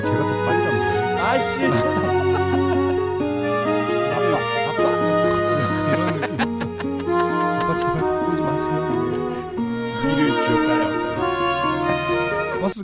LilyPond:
<<
  \new Staff \with { instrumentName = "Accordion" } { \time 7/8 \key ees \minor \tempo 4 = 132 ces''4 aes''4 ges''8 f''4 | ees''4 ges''4 r4. | r8 d''8 ees''4 d''4 f''8 | ees''2. r8 |
r4. f'2 | dis'2 b4 r8 | r4. dis'2 | f'2 bes'4 r8 | }
  \new Staff \with { instrumentName = "Viola" } { \time 7/8 \key ees \minor aes'2~ aes'8 bes'4 | ges'2.~ ges'8 | aes'2~ aes'8 bes'4 | aes'4. f'4. ees'8 |
aes'2.~ aes'8 | fis'2.~ fis'8 | ais'2.~ ais'8 | des''4. ees''4. bes'8 | }
  \new Staff \with { instrumentName = "Felt piano" } { \time 7/8 \key ees \minor ees'4 f'8 ges'8 aes'4 aes'8 | f'8 ees'8 ges'4 des'8 des'8 aes'8 | d'4 ees'8 f'8 aes'4 aes'8 | f'8 ees'8 f'4 ees'8 ees'8 aes'8 |
bes4 des'8 f'8 ees'4 f'8 | fis'8 e'8 dis'4 e'8 gis'8 fis'8 | ais4 cis'8 f'8 dis'4 f'8 | ges'8 f'8 ees'4 f'8 aes'8 ges'8 | }
  \new Staff \with { instrumentName = "String section" } { \clef bass \time 7/8 \key ees \minor << { bes''2.~ bes''8~ | bes''2.~ bes''8 | f''2.~ f''8 | ees''2.~ ees''8 |
bes'2.~ bes'8 | r2. r8 | dis'2.~ dis'8 | f'2.~ f'8 | } \\ { <aes, ges ces'>2.~ <aes, ges ces'>8 | <ges, des ges'>2.~ <ges, des ges'>8 | <bes, aes>2.~ <bes, aes>8 | <aes, f ces''>2.~ <aes, f ces''>8 |
<ges, f aes'>2.~ <ges, f aes'>8 | <e, dis fis'>2.~ <e, dis fis'>8 | <b, ais cis'>2.~ <b, ais cis'>8 | <ees, des ges>2.~ <ees, des ges>8 | } >> }
>>